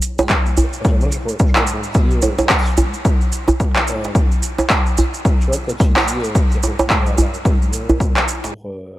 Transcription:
0.02 shaker
0.18 djembe tone, shaker
0.29 kick, clap, shaker
0.46 shaker
0.57 djembe bass, shaker
0.73 shaker
0.85 kick, shaker
1.01 shaker
1.12 shaker
1.28 shaker
1.39 kick, shaker
1.56 clap, djembe tone, shaker
1.67 shaker
1.83 shaker
1.94 kick, shaker
2.11 shaker
2.22 djembe tone, shaker
2.38 djembe tone, shaker
2.49 kick, clap, shaker
2.66 shaker
2.77 djembe bass, shaker
2.94 shaker
3.05 kick, shaker
3.21 shaker
3.32 shaker
3.48 djembe tone, djembe bass, shaker
3.60 kick, shaker
3.76 clap, djembe slap, shaker
3.87 shaker
4.04 djembe slap, shaker
4.15 kick, shaker
4.31 shaker
4.43 shaker
4.58 djembe tone, shaker
4.70 kick, clap, shaker
4.86 shaker
4.98 djembe bass, shaker
5.14 shaker
5.25 kick, shaker
5.41 shaker
5.53 shaker
5.69 shaker
5.80 kick, shaker
5.96 clap, djembe tone, shaker
6.08 shaker
6.24 shaker
6.35 kick, shaker
6.52 shaker
6.63 djembe tone, shaker
6.79 djembe tone, shaker
6.90 kick, clap, shaker
7.06 shaker
7.18 djembe bass, shaker
7.34 shaker
7.45 kick, shaker
7.62 shaker
7.73 shaker
7.89 djembe tone, djembe bass, shaker
8.00 kick, shaker
8.16 clap, djembe slap, shaker
8.28 shaker
8.44 djembe slap, shaker

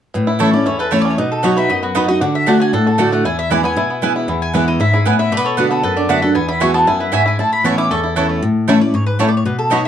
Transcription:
0.14 A2 E3
0.27 E4
0.39 E3 A3 C#4 E4 A4 C#5 A5
0.53 C#4 E4 D5
0.66 E2 E4 C#5
0.79 A4 B4
0.91 E3 A3 C#4 E4 C#5 A5
1.02 C#4 D5
1.10 C#5
1.18 B2 D#4 B4
1.32 A4
1.43 F#3 B3 D#4 F#4 C#5 D#5 B5
1.57 B3 E5
1.69 F#2 F#4 D#5
1.83 B3 F#4
1.95 F#3 B3 D#4 F#4 B4 D#5 B5
2.08 D#4 F#4 D#5
2.21 D3 F#4 D5
2.35 E5
2.46 D3 A3 D4 F#4 D5 F#5 A5
2.60 F#4 G#5
2.73 A2 A4 F#5
2.86 F#4 A4
2.98 D3 A3 D4 F#4 A4 D5 A5
3.12 A3 F#5
3.25 E2 E4 G#5
3.39 E5
3.50 E3 G#3 B3 E4 B4 D5 G#5
3.63 B3 E4 G#5
3.76 B2 E4
3.90 B3
4.02 E3 G#3 B3 E4 B4 G#5
4.16 E4
4.28 E2 E3
4.42 G#5
4.53 E3 G#3 B3 E4 B4 F#5 G#5
4.68 E4 D#5
4.80 G#2 E4 E5
4.94 E4 G#4
5.05 A2 B3 E4 B4 G#5
5.19 E4 E5
5.32 B2 A3 D5
5.37 B3
5.45 A4 C#5
5.57 D3 B3 D4 F#4 B4 D5 F#5
5.71 B3 A4
5.83 F#2 A4 B4
5.96 D4 D5
6.09 D3 B3 D4 F#4 D5 E5 F#5
6.22 D4 F#4 A4 F#5
6.35 E2 B3 G#5
6.49 E4 B5
6.60 E3 G#3 B3 E4 F#4 E5 G#5 C#6
6.74 B3 A5
6.87 F#2 E4 G#5
7.00 E4 B4
7.12 G#2 B3 E4 F#4 E5 G#5
7.26 E4 G#5
7.39 A2 E4 A5
7.53 B5
7.64 E3 B3 C#4 E4 C#5 A5 C#6
7.78 E4 D6
7.91 E2 A4 C#6
8.04 E4
8.16 E3 B3 C#4 E4 A4 C#5 A5
8.29 A3
8.43 A2
8.68 E3 A3 C#4 E4 C#5 A5
8.81 C#4 E4 D5
8.94 G#2 C#5
9.06 B4
9.19 A2 A3 C#4 E4 C#5 A5
9.28 D5
9.37 C#5
9.45 B2 B4
9.59 A4
9.70 F#3 B3 D#4 F#4 C#5 D#5 B5

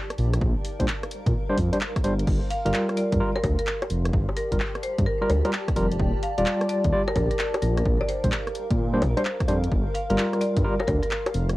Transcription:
Already playing: D#4 A#4 F5
0.10 cross-stick, closed hi-hat
0.18 A#1, open hi-hat
0.33 cross-stick, closed hi-hat
0.41 A#1, kick
0.65 open hi-hat
0.80 A#1 G3 D4 C5, kick, closed hi-hat
0.88 clap, closed hi-hat
1.03 cross-stick, closed hi-hat
1.11 open hi-hat
1.26 A#2 C6, kick, closed hi-hat
1.49 G3 D4 C5
1.58 F2, kick, open hi-hat
1.73 G3 D4 C5, closed hi-hat
1.81 clap
1.96 kick, cross-stick, closed hi-hat
2.04 G1 G3 D4 C5, open hi-hat
2.19 closed hi-hat
2.27 G1 G4, kick, crash
2.51 F5, open hi-hat
2.66 G1 G3 F4 A#4 F5, closed hi-hat
2.74 clap
2.81 D5
2.89 cross-stick, closed hi-hat
2.97 D5, open hi-hat
3.12 G2, kick, closed hi-hat
3.20 G3 F4 A#4
3.36 A#4, high bongo
3.41 D2 A#4 A5, kick, open hi-hat, high bongo
3.59 A#4, closed hi-hat
3.67 clap
3.82 cross-stick, closed hi-hat, high bongo
3.90 F1, open hi-hat
4.05 cross-stick, closed hi-hat
4.13 G1, kick
4.29 high bongo
4.37 A#4, open hi-hat
4.52 G1 G3 F4 A#4, kick, closed hi-hat
4.60 clap
4.75 cross-stick, closed hi-hat
4.83 C5, open hi-hat
4.98 G2, kick, closed hi-hat
5.06 A#4
5.22 G3 F4 A#4
5.30 D2, open hi-hat, high bongo
5.45 G3 F4 A#4, closed hi-hat, high bongo
5.53 clap
5.68 kick, cross-stick, closed hi-hat
5.76 F1 G3 F4 A#4, open hi-hat
5.92 closed hi-hat
5.99 D#1 D#4, kick
6.18 A#4
6.23 F5, open hi-hat
6.38 D#1 G3 F4 D5 F5, closed hi-hat
6.46 clap
6.61 cross-stick, closed hi-hat
6.69 D5, open hi-hat
6.84 D#2 F5, kick, closed hi-hat
6.92 G3 F4 D5
7.08 A#4, high bongo
7.16 A#1 A#4, kick, open hi-hat, high bongo
7.31 A#4, closed hi-hat
7.39 A#4, clap
7.54 cross-stick, closed hi-hat, high bongo
7.62 A#1 A#4, open hi-hat
7.77 A#4, cross-stick, closed hi-hat
7.85 A#1, kick
8.01 D5, high bongo
8.08 C5, open hi-hat
8.24 A#1 G3 D4 C5, kick, closed hi-hat
8.32 clap
8.47 cross-stick, closed hi-hat
8.55 open hi-hat
8.70 A#2 C6, kick, closed hi-hat
8.94 G3 D4 C5
9.02 A#1, open hi-hat, high bongo
9.17 G3 D4 C5, closed hi-hat, high bongo
9.25 clap
9.40 kick, cross-stick, closed hi-hat
9.48 F2 G3 D4 C5, open hi-hat
9.64 closed hi-hat
9.71 G1 G4, kick
9.91 F5 A5, open hi-hat
10.10 G1 G3 F4 A#4 F5, closed hi-hat
10.18 clap
10.33 cross-stick, closed hi-hat
10.41 D5, open hi-hat
10.50 D5
10.57 G2, kick, closed hi-hat
10.65 G3 F4 A#4
10.80 A#4, high bongo
10.88 D2 A#4, kick, open hi-hat, high bongo
11.03 A#4, closed hi-hat
11.11 clap
11.26 cross-stick, closed hi-hat, high bongo
11.34 F1, open hi-hat
11.50 cross-stick, closed hi-hat

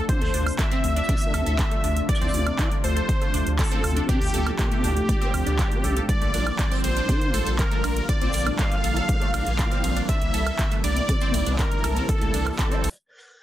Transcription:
Already playing: C3 F3 A3 D4 F4
0.09 C5, kick, closed hi-hat
0.21 D2 A3 A4, closed hi-hat
0.34 D2 D4 D5, open hi-hat
0.47 closed hi-hat, high woodblock
0.59 D5 E5 D6, kick, clap, closed hi-hat
0.71 C4 C5, closed hi-hat
0.84 D2, open hi-hat
0.96 D4 D5, closed hi-hat
1.09 D4 D5, kick, closed hi-hat
1.21 closed hi-hat
1.34 D2 A4 A5, open hi-hat, high woodblock
1.46 D2 A4 A5, closed hi-hat
1.59 kick, clap, closed hi-hat
1.71 A3 A4, closed hi-hat
1.84 D2 D4 D5, open hi-hat
1.96 closed hi-hat
2.09 D5 D6, kick, closed hi-hat
2.21 D2 C4 C5, closed hi-hat
2.34 D2, open hi-hat
2.46 D4 D5, closed hi-hat, high woodblock
2.59 D4 D5, kick, clap, closed hi-hat
2.72 closed hi-hat
2.84 D2 A4 C5 A5, open hi-hat
2.96 A4 A5, closed hi-hat
3.09 kick, closed hi-hat
3.21 A3 A4, closed hi-hat
3.34 D2 D4 D5, open hi-hat
3.47 D2, closed hi-hat
3.59 A4 D5 D6, kick, clap, closed hi-hat
3.71 C4 C5, closed hi-hat
3.84 D2, open hi-hat, high woodblock
3.96 D4 D5, closed hi-hat
4.09 D4 G4 D5, kick, closed hi-hat
4.21 D2, closed hi-hat
4.34 D2 A4 A5, open hi-hat
4.46 A4 A5, clap, closed hi-hat, high woodblock
4.59 G4, kick, clap, closed hi-hat
4.71 A3 A4, closed hi-hat
4.84 D2 D4 D5, open hi-hat
4.97 closed hi-hat
5.09 D5 D6, kick, closed hi-hat
5.21 C4 C5, closed hi-hat
5.34 D2, open hi-hat, high woodblock
5.46 D2 D4 D5, closed hi-hat
5.59 D4 D5, kick, clap, closed hi-hat
5.72 closed hi-hat
5.84 C2 A4 A5, open hi-hat
5.96 A4 A5, closed hi-hat
6.09 D3 G3 A#3 F4 D5, kick, closed hi-hat
6.21 A#1 A3 A4, closed hi-hat
6.34 A#1 D4 D5, open hi-hat, ride
6.47 closed hi-hat, high woodblock
6.59 D5 D6, kick, clap, closed hi-hat
6.71 C4 C5, closed hi-hat
6.84 A#1 C5, open hi-hat, ride
6.97 D4 D5, closed hi-hat
7.09 D4 D5, kick, closed hi-hat
7.21 closed hi-hat
7.34 A#1 A4 A5, open hi-hat, ride
7.46 A#1 A4 A5, closed hi-hat
7.59 A#4, kick, clap, closed hi-hat
7.71 A3 A4, closed hi-hat
7.84 A#1 D4 D5, open hi-hat, ride, high woodblock
7.97 closed hi-hat
8.09 D5 D6, kick, closed hi-hat
8.21 A#1 C4 C5, closed hi-hat
8.34 A#1, open hi-hat, ride
8.46 D4 D5, closed hi-hat, high woodblock
8.59 D4 D5 F5, kick, clap, closed hi-hat
8.72 closed hi-hat
8.84 A#1 A4 A5, open hi-hat, ride
8.96 A4 A5, closed hi-hat
9.09 kick, closed hi-hat
9.21 A3 A4, closed hi-hat
9.34 A#1 D4 D5, open hi-hat, ride, high woodblock
9.46 A#1, closed hi-hat
9.59 D5 D6, kick, clap, closed hi-hat
9.71 C4 C5, closed hi-hat
9.84 A#1, open hi-hat, ride
9.96 D4 D5, closed hi-hat
10.09 C3 E3 D4 E4 D5 E5, kick, closed hi-hat
10.21 C2, closed hi-hat
10.34 C2 A4 A5, open hi-hat, ride
10.46 A4 A5, closed hi-hat, high woodblock
10.59 kick, clap, closed hi-hat
10.71 A3 A4, closed hi-hat
10.84 C2 D4 D5, open hi-hat, ride
10.97 closed hi-hat
11.09 D5 D6, kick, closed hi-hat
11.21 C4 C5, closed hi-hat
11.34 C2, open hi-hat, ride
11.46 C2 D4 D5, closed hi-hat
11.59 D4 A#4 D5, kick, clap, closed hi-hat
11.71 closed hi-hat
11.84 C2 A4 A5, open hi-hat, ride, high woodblock
11.96 A4 A5, closed hi-hat
12.09 A4, kick, closed hi-hat
12.21 C2 A3 A4, closed hi-hat
12.34 C2 D4 D5, open hi-hat, ride
12.46 clap, closed hi-hat, high woodblock
12.59 A4 D5 D6, kick, clap, closed hi-hat
12.71 C4 C5, closed hi-hat
12.84 C2, open hi-hat, ride

